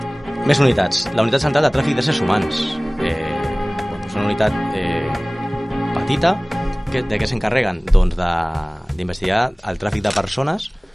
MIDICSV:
0, 0, Header, 1, 3, 480
1, 0, Start_track
1, 0, Key_signature, -5, "minor"
1, 0, Tempo, 681818
1, 1225, Time_signature, 4, 2, 24, 8
1, 7161, End_track
2, 0, Start_track
2, 0, Title_t, "String section"
2, 0, Program_c, 0, 48
2, 0, Note_on_c, 0, 46, 102
2, 0, Note_on_c, 0, 53, 86
2, 0, Note_on_c, 0, 61, 93
2, 0, Note_on_c, 0, 68, 110
2, 116, Note_off_c, 0, 46, 0
2, 119, Note_off_c, 0, 53, 0
2, 123, Note_off_c, 0, 61, 0
2, 126, Note_off_c, 0, 68, 0
2, 164, Note_on_c, 0, 46, 105
2, 170, Note_on_c, 0, 53, 92
2, 176, Note_on_c, 0, 61, 90
2, 182, Note_on_c, 0, 68, 113
2, 704, Note_off_c, 0, 46, 0
2, 707, Note_off_c, 0, 53, 0
2, 709, Note_off_c, 0, 61, 0
2, 713, Note_off_c, 0, 68, 0
2, 731, Note_on_c, 0, 46, 77
2, 737, Note_on_c, 0, 53, 69
2, 743, Note_on_c, 0, 61, 76
2, 750, Note_on_c, 0, 68, 92
2, 964, Note_off_c, 0, 46, 0
2, 967, Note_off_c, 0, 53, 0
2, 970, Note_off_c, 0, 61, 0
2, 973, Note_off_c, 0, 68, 0
2, 981, Note_on_c, 0, 46, 76
2, 988, Note_on_c, 0, 53, 70
2, 994, Note_on_c, 0, 61, 65
2, 1000, Note_on_c, 0, 68, 82
2, 1209, Note_off_c, 0, 46, 0
2, 1212, Note_off_c, 0, 53, 0
2, 1215, Note_off_c, 0, 61, 0
2, 1215, Note_on_c, 0, 51, 102
2, 1218, Note_off_c, 0, 68, 0
2, 1222, Note_on_c, 0, 58, 96
2, 1228, Note_on_c, 0, 61, 84
2, 1235, Note_on_c, 0, 67, 109
2, 1446, Note_off_c, 0, 51, 0
2, 1449, Note_off_c, 0, 58, 0
2, 1452, Note_off_c, 0, 61, 0
2, 1455, Note_on_c, 0, 51, 101
2, 1456, Note_off_c, 0, 67, 0
2, 1461, Note_on_c, 0, 58, 96
2, 1468, Note_on_c, 0, 61, 88
2, 1474, Note_on_c, 0, 67, 110
2, 2030, Note_off_c, 0, 51, 0
2, 2033, Note_off_c, 0, 58, 0
2, 2037, Note_off_c, 0, 61, 0
2, 2040, Note_off_c, 0, 67, 0
2, 2087, Note_on_c, 0, 51, 89
2, 2094, Note_on_c, 0, 58, 82
2, 2100, Note_on_c, 0, 61, 84
2, 2106, Note_on_c, 0, 67, 98
2, 2172, Note_on_c, 0, 44, 104
2, 2179, Note_on_c, 0, 54, 96
2, 2181, Note_off_c, 0, 51, 0
2, 2184, Note_off_c, 0, 58, 0
2, 2185, Note_on_c, 0, 60, 90
2, 2187, Note_off_c, 0, 61, 0
2, 2191, Note_off_c, 0, 67, 0
2, 2191, Note_on_c, 0, 68, 114
2, 2894, Note_on_c, 0, 46, 92
2, 2899, Note_off_c, 0, 44, 0
2, 2901, Note_on_c, 0, 53, 81
2, 2902, Note_off_c, 0, 54, 0
2, 2905, Note_off_c, 0, 60, 0
2, 2905, Note_off_c, 0, 68, 0
2, 2907, Note_on_c, 0, 61, 86
2, 2914, Note_on_c, 0, 68, 109
2, 3125, Note_off_c, 0, 46, 0
2, 3129, Note_off_c, 0, 53, 0
2, 3132, Note_off_c, 0, 61, 0
2, 3135, Note_off_c, 0, 68, 0
2, 3139, Note_on_c, 0, 46, 94
2, 3145, Note_on_c, 0, 53, 100
2, 3151, Note_on_c, 0, 61, 91
2, 3158, Note_on_c, 0, 68, 112
2, 3368, Note_off_c, 0, 46, 0
2, 3371, Note_off_c, 0, 53, 0
2, 3374, Note_off_c, 0, 61, 0
2, 3377, Note_off_c, 0, 68, 0
2, 3388, Note_on_c, 0, 46, 104
2, 3395, Note_on_c, 0, 53, 88
2, 3402, Note_on_c, 0, 61, 93
2, 3408, Note_on_c, 0, 68, 109
2, 3957, Note_off_c, 0, 46, 0
2, 3960, Note_off_c, 0, 53, 0
2, 3964, Note_off_c, 0, 61, 0
2, 3966, Note_off_c, 0, 68, 0
2, 4005, Note_on_c, 0, 46, 103
2, 4011, Note_on_c, 0, 53, 90
2, 4017, Note_on_c, 0, 61, 93
2, 4024, Note_on_c, 0, 68, 116
2, 4544, Note_off_c, 0, 46, 0
2, 4547, Note_off_c, 0, 53, 0
2, 4550, Note_off_c, 0, 61, 0
2, 4553, Note_off_c, 0, 68, 0
2, 4571, Note_on_c, 0, 46, 78
2, 4577, Note_on_c, 0, 53, 73
2, 4583, Note_on_c, 0, 61, 77
2, 4590, Note_on_c, 0, 68, 92
2, 4804, Note_off_c, 0, 46, 0
2, 4807, Note_off_c, 0, 53, 0
2, 4810, Note_off_c, 0, 61, 0
2, 4813, Note_off_c, 0, 68, 0
2, 4823, Note_on_c, 0, 46, 79
2, 4829, Note_on_c, 0, 53, 68
2, 4835, Note_on_c, 0, 61, 68
2, 4842, Note_on_c, 0, 68, 80
2, 5050, Note_off_c, 0, 46, 0
2, 5053, Note_off_c, 0, 53, 0
2, 5056, Note_off_c, 0, 61, 0
2, 5059, Note_off_c, 0, 68, 0
2, 7161, End_track
3, 0, Start_track
3, 0, Title_t, "Cajon"
3, 274, Note_on_c, 9, 38, 50
3, 344, Note_off_c, 9, 38, 0
3, 499, Note_on_c, 9, 36, 101
3, 569, Note_off_c, 9, 36, 0
3, 746, Note_on_c, 9, 38, 110
3, 748, Note_off_c, 9, 38, 0
3, 748, Note_on_c, 9, 38, 89
3, 819, Note_off_c, 9, 38, 0
3, 994, Note_on_c, 9, 36, 88
3, 1064, Note_off_c, 9, 36, 0
3, 1226, Note_on_c, 9, 36, 116
3, 1296, Note_off_c, 9, 36, 0
3, 1703, Note_on_c, 9, 38, 111
3, 1706, Note_off_c, 9, 38, 0
3, 1706, Note_on_c, 9, 38, 87
3, 1777, Note_off_c, 9, 38, 0
3, 1947, Note_on_c, 9, 38, 32
3, 2018, Note_off_c, 9, 38, 0
3, 2177, Note_on_c, 9, 36, 88
3, 2194, Note_on_c, 9, 38, 51
3, 2247, Note_off_c, 9, 36, 0
3, 2264, Note_off_c, 9, 38, 0
3, 2419, Note_on_c, 9, 36, 98
3, 2490, Note_off_c, 9, 36, 0
3, 2666, Note_on_c, 9, 38, 112
3, 2669, Note_off_c, 9, 38, 0
3, 2669, Note_on_c, 9, 38, 88
3, 2740, Note_off_c, 9, 38, 0
3, 3145, Note_on_c, 9, 36, 116
3, 3216, Note_off_c, 9, 36, 0
3, 3623, Note_on_c, 9, 38, 114
3, 3626, Note_off_c, 9, 38, 0
3, 3626, Note_on_c, 9, 38, 91
3, 3696, Note_off_c, 9, 38, 0
3, 3867, Note_on_c, 9, 38, 30
3, 3937, Note_off_c, 9, 38, 0
3, 4113, Note_on_c, 9, 38, 50
3, 4184, Note_off_c, 9, 38, 0
3, 4339, Note_on_c, 9, 36, 100
3, 4410, Note_off_c, 9, 36, 0
3, 4586, Note_on_c, 9, 38, 113
3, 4588, Note_off_c, 9, 38, 0
3, 4588, Note_on_c, 9, 38, 90
3, 4659, Note_off_c, 9, 38, 0
3, 4834, Note_on_c, 9, 36, 90
3, 4904, Note_off_c, 9, 36, 0
3, 5065, Note_on_c, 9, 36, 115
3, 5136, Note_off_c, 9, 36, 0
3, 5544, Note_on_c, 9, 38, 115
3, 5547, Note_off_c, 9, 38, 0
3, 5547, Note_on_c, 9, 38, 90
3, 5617, Note_off_c, 9, 38, 0
3, 5787, Note_on_c, 9, 38, 31
3, 5858, Note_off_c, 9, 38, 0
3, 6018, Note_on_c, 9, 36, 87
3, 6035, Note_on_c, 9, 38, 50
3, 6088, Note_off_c, 9, 36, 0
3, 6105, Note_off_c, 9, 38, 0
3, 6260, Note_on_c, 9, 36, 96
3, 6330, Note_off_c, 9, 36, 0
3, 6506, Note_on_c, 9, 38, 110
3, 6509, Note_off_c, 9, 38, 0
3, 6509, Note_on_c, 9, 38, 89
3, 6580, Note_off_c, 9, 38, 0
3, 6986, Note_on_c, 9, 36, 116
3, 7057, Note_off_c, 9, 36, 0
3, 7136, Note_on_c, 9, 38, 33
3, 7161, Note_off_c, 9, 38, 0
3, 7161, End_track
0, 0, End_of_file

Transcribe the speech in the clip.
Més unitats. La unitat central de tràfic d'éssers humans. Eh, bueno, és una unitat eh, petita que, de què s'encarreguen? Doncs de- d'investigar el tràfic de persones